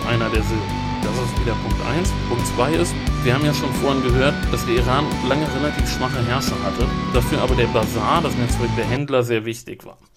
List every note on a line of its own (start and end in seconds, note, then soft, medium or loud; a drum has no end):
0.00 0.26 A1 medium
0.00 0.36 G3 medium
0.00 0.36 C#4 medium
0.00 0.36 E4 medium
0.00 0.36 A4 medium
0.00 0.37 C#5 loud
0.00 crash medium
0.34 0.59 G1 loud
0.34 2.05 G2 medium
0.34 1.03 A4 loud
0.34 kick loud
0.34 crash medium
0.69 0.93 G1 medium
0.69 1.72 B3 medium
0.69 crash medium
1.02 1.26 G1 loud
1.02 2.73 G3 medium
1.02 1.72 D4 medium
1.02 1.73 B4 medium
1.02 snare loud
1.02 crash medium
1.36 1.60 G1 medium
1.36 3.08 G3 medium
1.36 2.05 D4 medium
1.36 kick medium
1.36 crash medium
1.70 1.94 G1 medium
1.70 2.40 B3 medium
1.70 3.76 D4 medium
1.70 2.70 B4 medium
1.70 kick medium
1.70 crash medium
2.05 2.28 G1 medium
2.05 4.09 D4 medium
2.05 2.72 G4 medium
2.05 kick medium
2.05 crash medium
2.39 2.63 G1 medium
2.39 3.42 B3 medium
2.39 snare loud
2.39 crash medium
2.73 2.97 G1 medium
2.73 3.08 G4 medium
2.73 crash medium
3.07 3.30 D2 loud
3.07 4.77 D3 medium
3.07 8.46 B4 medium
3.07 3.43 D5 loud
3.07 8.46 F#5 medium
3.07 5.76 A5 medium
3.07 kick loud
3.07 crash loud
3.41 3.65 D2 medium
3.41 4.43 B3 medium
3.41 3.77 B4 medium
3.41 crash medium
3.75 3.99 D2 loud
3.75 5.45 F#3 medium
3.75 4.43 F#4 medium
3.75 4.11 D5 medium
3.75 snare loud
3.75 crash medium
4.09 4.32 D2 medium
4.09 5.79 F#3 medium
4.09 4.77 F#4 medium
4.09 kick medium
4.09 crash medium
4.13 4.46 F#5 loud
4.26 snare soft
4.43 4.66 D2 loud
4.43 5.11 B3 medium
4.43 6.13 F#4 medium
4.43 4.79 D5 loud
4.43 kick loud
4.43 crash medium
4.77 5.01 D2 medium
4.77 6.47 F#4 medium
4.77 5.47 A4 medium
4.77 5.12 B4 medium
4.77 kick medium
4.77 crash medium
5.11 5.35 D2 medium
5.11 6.13 B3 medium
5.11 5.47 A4 medium
5.11 snare loud
5.11 crash medium
5.45 5.69 D2 medium
5.45 7.19 A4 medium
5.45 5.80 F#5 medium
5.45 crash medium
5.63 snare soft
5.79 6.02 D2 medium
5.79 7.49 D3 medium
5.79 6.15 F#5 loud
5.79 8.47 B5 medium
5.79 kick loud
5.79 crash medium
6.13 6.36 D2 medium
6.13 7.15 B3 medium
6.13 6.48 E5 medium
6.13 crash medium
6.47 6.70 D2 medium
6.47 8.17 F#3 medium
6.47 7.15 F#4 medium
6.47 6.81 D5 loud
6.47 snare loud
6.47 crash medium
6.80 7.04 D2 medium
6.80 8.50 F#3 medium
6.80 7.48 F#4 medium
6.80 7.15 C#5 loud
6.80 kick medium
6.80 crash medium
7.15 7.38 D2 medium
7.15 7.81 B3 medium
7.15 8.50 F#4 medium
7.15 7.63 B4 medium
7.15 kick medium
7.15 crash medium
7.48 7.72 D2 medium
7.48 8.50 F#4 medium
7.48 8.16 A4 medium
7.48 kick medium
7.48 crash medium
7.63 7.79 A4 medium
7.81 8.05 D2 medium
7.81 8.50 B3 medium
7.81 snare loud
7.81 crash medium
8.15 8.38 D2 medium
8.15 8.50 A4 medium
8.15 crash medium
8.48 8.73 A1 loud
8.48 8.97 A2 medium
8.48 8.97 A4 medium
8.48 8.85 A4 medium
8.48 8.97 E5 medium
8.48 8.97 G5 medium
8.48 8.97 C#6 medium
8.48 kick loud
8.48 crash loud
8.83 8.97 A1 medium
8.83 8.97 C#4 medium
8.83 crash medium
8.88 8.97 B4 medium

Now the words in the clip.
einer der Söhne. Das ist wieder Punkt 1. Punkt 2 ist, wir haben ja schon vorhin gehört, dass der Iran lange relativ schwache Herrscher hatte, dafür aber der Bazar, das Netzwerk der Händler, sehr wichtig war.